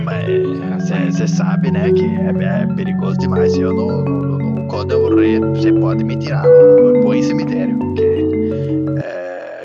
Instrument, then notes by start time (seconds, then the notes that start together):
marimba
Already playing: C#3
0.11 A2
0.27 F#4
0.45 C#4
0.62 F#3
0.80 E3
0.97 C#4
1.15 E3
1.33 F#3
1.50 E3
1.67 F#2
1.83 F#4
2.00 A3
2.16 F#3
2.35 C#3
2.52 A3
2.70 C#3
2.86 F#3
3.02 C#3
3.19 F#2
3.36 A4
3.54 C#4
3.71 A3
3.89 C#3
4.07 C#4
4.23 C#3
4.40 A3
4.57 C#3
4.73 F#2
4.91 A4
5.08 E4
5.25 A3
5.43 C#3
5.59 E4
5.76 C#3
5.93 A3
6.10 C#3
6.27 D3
6.44 B4
6.60 D4
6.78 B3
6.95 A3
7.12 D4
7.30 A3
7.47 B3
7.64 A3
7.81 F#2
7.98 A4
8.16 D#4
8.33 A3
8.51 C#3
8.69 D#4
8.87 C#3